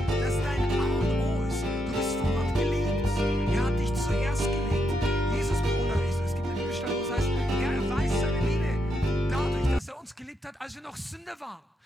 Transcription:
0.08 fingered electric bass G1, steel-string acoustic guitar G3 C4 F4 A4
0.38 steel-string acoustic guitar G3 C4 F4 A4
0.57 fingered electric bass G1, steel-string acoustic guitar C4 F4 A4
0.69 steel-string acoustic guitar G3 C4 F4 A4
1.00 fingered electric bass A1, steel-string acoustic guitar G3 C4 F4 A4
1.49 steel-string acoustic guitar C4 F4 A4
1.62 steel-string acoustic guitar G3 C4 F4 A4
1.93 steel-string acoustic guitar G3 C4 F4 A4
2.24 fingered electric bass F1, steel-string acoustic guitar G3 C4 F4 A4
2.42 steel-string acoustic guitar C4 F4 A4
2.55 fingered electric bass G1, steel-string acoustic guitar G3 D4 F4 A#4
2.85 steel-string acoustic guitar G3 D4 F4 A#4
3.04 fingered electric bass G1, steel-string acoustic guitar D4 F4 A#4
3.15 steel-string acoustic guitar G3 D4 F4 A#4
3.46 fingered electric bass A1, steel-string acoustic guitar G3 D4 F4 A#4
3.96 steel-string acoustic guitar D4 F4 A#4
4.08 fingered electric bass G1, steel-string acoustic guitar G3 D4 F4 A#4
4.39 steel-string acoustic guitar G3 D4 F4 A#4
4.70 fingered electric bass F1, steel-string acoustic guitar G3 D4 F4 A#4
4.89 steel-string acoustic guitar D4 F4 A#4
5.01 fingered electric bass G1, steel-string acoustic guitar G3 D4 F4 A#4
5.32 steel-string acoustic guitar G3 D4 F4 A#4
5.50 fingered electric bass G1, steel-string acoustic guitar D4 F4 A#4
5.63 steel-string acoustic guitar G3 D4 F4 A#4
5.94 fingered electric bass F1, steel-string acoustic guitar G3 D4 F4 A#4
6.43 steel-string acoustic guitar D4 F4 A#4
6.55 steel-string acoustic guitar G3 D4 F4 A#4
6.86 steel-string acoustic guitar G3 D4 F4 A#4
7.17 fingered electric bass G1, steel-string acoustic guitar G3 C4 F4 A4
7.36 steel-string acoustic guitar C4 F4 A4
7.48 steel-string acoustic guitar G3 C4 F4 A4
7.79 steel-string acoustic guitar G3 C4 F4 A4
7.98 fingered electric bass G1, steel-string acoustic guitar C4 F4 A4
8.10 steel-string acoustic guitar G3 C4 F4 A4
8.41 fingered electric bass A1, steel-string acoustic guitar G3 C4 F4 A4
8.90 steel-string acoustic guitar C4 F4 A4
9.02 fingered electric bass G1, steel-string acoustic guitar G3 C4 F4 A4
9.33 steel-string acoustic guitar G3 C4 F4 A4
9.63 fingered electric bass C2, steel-string acoustic guitar G3 C4 F4 A4

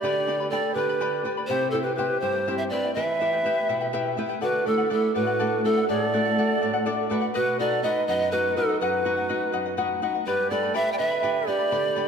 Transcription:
Already playing: nylon-string guitar B3 D4 G4, quena G4, pan flute D5
0.03 nylon-string guitar D3, charango G4 B4 D5 G5 B5
0.27 nylon-string guitar B3 D4 G4, charango B4 D5 G5 B5
0.40 charango B4 D5 B5
0.50 nylon-string guitar B3 D4 G4, charango G4 B4 D5 G5 B5, quena A4, pan flute D5
0.74 nylon-string guitar D3, quena G4, pan flute B4, charango B4 D5 G5 B5
0.89 charango B4 D5 B5
1.00 nylon-string guitar B3 D4 G4, charango G4 B4 D5 G5 B5
1.25 nylon-string guitar B3 D4 G4, charango B4 D5 G5 B5
1.37 charango B4 D5 B5
1.47 nylon-string guitar C3, charango E4 G4 C5 E5 G5, quena G4, pan flute C5
1.71 nylon-string guitar C4 E4 G4, quena E4, charango E4 C5 E5, pan flute A4
1.75 charango G5
1.82 quena G4, pan flute B4, charango G5
1.86 charango E4 C5
1.95 nylon-string guitar C4, charango E4 G4 C5 E5 G5, quena G4, pan flute B4
1.99 nylon-string guitar E4 G4
2.20 nylon-string guitar G2, charango E4 C5 E5 G5, quena G4, pan flute C5
2.35 charango E4 C5 G5
2.48 nylon-string guitar C4 E4 G4, charango E4 G4 C5 E5 G5
2.58 quena C5, pan flute E5
2.70 nylon-string guitar C4 E4 G4, charango E4 C5 E5 G5, quena B4, pan flute D5
2.84 charango E4 C5 G5
2.94 nylon-string guitar E3, charango E4 G4 B4 E5 G5, quena B4, pan flute E5
3.20 nylon-string guitar B3 E4 G4, charango E4 B4 E5 G5
3.33 charango E4 B4 G5
3.45 nylon-string guitar B3 E4 G4, charango E4 G4 B4 E5 G5
3.69 nylon-string guitar B2, charango E4 B4 E5 G5
3.81 charango E4 B4 G5
3.93 nylon-string guitar B3 E4 G4 E5, charango E4 G4 B4 E5 G5
4.17 nylon-string guitar B3 E4 G4 B4, charango E4 B4 E5 G5
4.29 charango E4 B4 G5
4.41 nylon-string guitar D3, quena F#4, charango A4 D5 F#5, pan flute B4
4.65 nylon-string guitar A3 D4 F#4, quena F#4, charango A4 D5 F#5, pan flute A4
4.70 quena E4
4.77 charango D5 F#5
4.89 nylon-string guitar A3 D4 F#4, quena E4, charango A4 D5 F#5, pan flute A4
5.14 nylon-string guitar A2, quena G4, charango A4 D5 F#5, pan flute B4
5.19 quena F#4
5.27 charango D5 F#5
5.39 nylon-string guitar A3 D4 F#4, charango A4 D5 F#5
5.64 nylon-string guitar A3 D4 F#4, quena E4, charango A4 D5 F#5, pan flute A4
5.77 charango D5 F#5
5.88 nylon-string guitar A2, quena G#4, charango A4 D5 F#5, pan flute D5
6.06 quena A4
6.13 nylon-string guitar A3 D4 F#4, charango A4 D5 F#5
6.25 charango D5 F#5
6.38 nylon-string guitar A3 D4 F#4, charango A4 D5 F#5
6.61 nylon-string guitar A2, charango A4 D5 F#5
6.73 charango D5 F#5
6.86 nylon-string guitar A3 D4 F#4 D5, charango A4 D5 F#5
7.09 nylon-string guitar A3 D4 F#4 B4, charango A4 D5 F#5
7.21 charango D5 F#5
7.34 nylon-string guitar B2, quena F#4, charango B4 D#5 F#5, pan flute B4
7.59 nylon-string guitar B3 D#4 F#4, quena A4, charango B4 D#5 F#5, pan flute D5
7.71 charango D#5 F#5
7.83 nylon-string guitar B3 D#4 F#4, charango B4 D#5 F#5, quena B4, pan flute D#5
8.07 nylon-string guitar F#2, charango B4 D#5 F#5, quena B4, pan flute D#5
8.20 charango D#5 F#5
8.31 nylon-string guitar B3 D#4 F#4, quena F#4, pan flute B4, charango B4 D#5 F#5
8.56 nylon-string guitar B3 D#4 F#4, quena D#4, pan flute A4, charango B4 D#5 F#5
8.69 charango D#5 F#5
8.80 nylon-string guitar F#2, quena F#4, pan flute B4, charango B4 D#5 F#5
9.05 nylon-string guitar B3 D#4 F#4, charango B4 D#5 F#5
9.17 charango D#5 F#5
9.29 nylon-string guitar B3 D#4 F#4, charango B4 D#5 F#5
9.52 nylon-string guitar F#2, charango B4 D#5 F#5
9.66 charango D#5 F#5
9.77 nylon-string guitar B3 D#4 F#4, charango B4 D#5 F#5
10.02 nylon-string guitar B3 D#4 F#4, charango B4 D#5 F#5
10.14 charango D#5 F#5
10.26 nylon-string guitar G2, quena G4, charango G4 B4 D5 G5 B5, pan flute B4
10.50 nylon-string guitar B3 D4 G4, quena A4, charango B4 D5 G5 B5, pan flute D5
10.63 charango B4 D5 B5
10.74 nylon-string guitar B3 D4 G4, charango G4 B4 D5 G5 B5, quena B4, pan flute E5
10.92 quena D5, pan flute G5
10.98 nylon-string guitar D3, quena B4, charango B4 D5 G5 B5, pan flute E5
11.11 charango B4 D5 B5
11.23 nylon-string guitar B3 D4 G4, charango G4 B4 D5 G5 B5
11.47 nylon-string guitar B3 D4 G4, quena G4, charango B4 D5 G5 B5, pan flute D5
11.59 charango B4 D5 B5
11.71 nylon-string guitar D3, charango G4 B4 D5 G5 B5
11.95 nylon-string guitar B3 D4 G4, charango B4 D5 G5 B5

